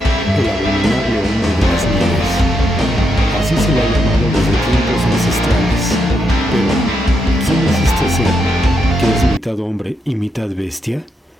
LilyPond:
<<
  \new Staff \with { instrumentName = "Lead electric guitar" } { \time 4/4 \key c \mixolydian \tempo 4 = 154 e''2. r4 | <f' d''>8 <f' d''>8 <f' d''>8 <a' f''>8 <a' f''>8 <a' f''>8 <ees'' g''>8 <ees'' g''>8 | <bes' g''>8 ees''2 r4 <aes' c''>8 | <aes' c''>8 <aes' c''>8 <d' bes'>8 <d' bes'>8 <d' bes'>8 d'4.~ |
d'4. r4. \tuplet 3/2 { r4 g''8 } | \tuplet 3/2 { a''8 g''8 g''8 a''8 g''8 g''8 a''8 g''8 f''8~ } f''8 r8 | }
  \new Staff \with { instrumentName = "Distorted electric guitar" } { \time 4/4 \key c \mixolydian <c g c' e'>2~ <c g c' e'>8 <c g c' e'>8 <c g c' e'>4 | <f a c' f'>4. <f a c' f'>4. <f a c' f'>4 | <aes, ees aes c' ees'>4. <aes, ees aes c' ees'>4. <aes, ees aes c' ees'>8 <bes, d f bes f'>8~ | <bes, d f bes f'>4 <bes, d f bes f'>4. <bes, d f bes f'>4 r8 |
<c g c' e'>4. <c g c' e'>4. <c g c' e'>4 | <f a c' f'>4. <f a c' f'>4. <f a c' f'>4 | }
  \new Staff \with { instrumentName = "Distorted electric guitar" } { \clef bass \time 4/4 \key c \mixolydian <c g c'>8 r4 <c g c'>8 r2 | <f, c f>8 <f, c>8 <f, c>8 <f, c f>8 <f, c>8 <f, c>8 <f, c>8 <f, c>8 | <aes, ees aes>8 <aes, ees>8 <aes, ees>8 <aes, ees aes>8 <aes, ees>8 <aes, ees>8 <aes, ees>8 <bes, f bes>8 | <bes, f bes>8 <bes, f>8 <bes, f>8 <bes, f bes>8 <bes, f>8 <bes, f>8 <bes, f>8 <bes, f>8 |
<c g c'>8 <c g>8 <c g>8 <c g c'>8 <c g>8 <c g>8 <c g>8 <c g>8 | <f, c f>8 <f, c>8 <f, c>8 <f, c f>8 <f, c>8 <f, c>8 <f, c>8 <f, c>8 | }
  \new Staff \with { instrumentName = "Distorted electric guitar" } { \clef bass \time 4/4 \key c \mixolydian <c g c'>8 r4 <c g c'>8 r2 | <f, c f>8 <f, c>8 <f, c>8 <f, c f>8 <f, c>8 <f, c>8 <f, c>8 <f, c>8 | <aes, ees aes>8 <aes, ees>8 <aes, ees>8 <aes, ees aes>8 <aes, ees>8 <aes, ees>8 <aes, ees>8 <bes, f bes>8 | <bes, f bes>8 <bes, f>8 <bes, f>8 <bes, f bes>8 <bes, f>8 <bes, f>8 <bes, f>8 <bes, f>8 |
<c g c'>8 <c g>8 <c g>8 <c g c'>8 <c g>8 <c g>8 <c g>8 <c g>8 | <f, c f>8 <f, c>8 <f, c>8 <f, c f>8 <f, c>8 <f, c>8 <f, c>8 <f, c>8 | }
  \new Staff \with { instrumentName = "Picked electric bass" } { \clef bass \time 4/4 \key c \mixolydian c,8 g,8 c,8 c,8 c,8 c,8 c,8 e,8 | f,,8 f,,8 f,,8 f,,8 f,,8 f,,8 bes,,8 g,,8 | aes,,8 aes,,8 aes,,8 aes,,8 aes,,4 aes,,8 bes,,8 | bes,,8 bes,,8 bes,,8 bes,,8 bes,,8 bes,,8 d,8 bes,,8 |
c,8 c,8 c,8 c,8 c,4 c,8 e,8 | f,,8 f,,8 f,,8 f,,8 f,,8 f,,8 bes,,8 f,,8 | }
  \new DrumStaff \with { instrumentName = "Drums" } \drummode { \time 4/4 <cymc bd>4 cymc4 <cymc sn>4 sn8 sn8 | <cymc bd>4 <cymc sn>4 <cymc bd>8 bd8 <cymc sn>8 bd8 | <cymc bd>4 <cymc sn>4 <cymc bd>8 bd8 <cymc sn>8 bd8 | <cymc bd>4 <cymc sn>4 <cymc bd>8 bd8 <cymc sn>8 bd8 |
<cymc bd>4 <cymc sn>4 <cymc bd>8 bd8 sn8 sn8 | <cymc bd>4 <cymc sn>4 <cymc bd>8 bd8 <cymc sn>8 bd8 | }
>>